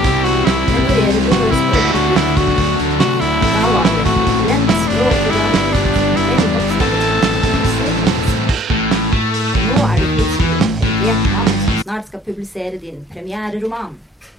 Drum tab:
CC |----------------|x---------------|----------------|----------------|
HH |o-o-o-o-o-o-o-o-|--o-o-o-o-o-o-o-|o-o-o-o-o-o-o-o-|o-o-o-o-o-o-o-o-|
SD |----o------oo---|----o--o---oo---|----o-------o---|----o-------o---|
BD |o-----ooo-----o-|o-----ooo-------|o-----ooo-------|o-----ooo-------|

CC |----------------|x---------------|----------------|
HH |o-o-o-o-o-o-o-o-|----o---o---o---|o---o---o---o---|
SD |----o--o---oo---|----o-------o---|----o-------o---|
BD |o-----ooo-----o-|o-o---o---o---o-|o-o---o---o---o-|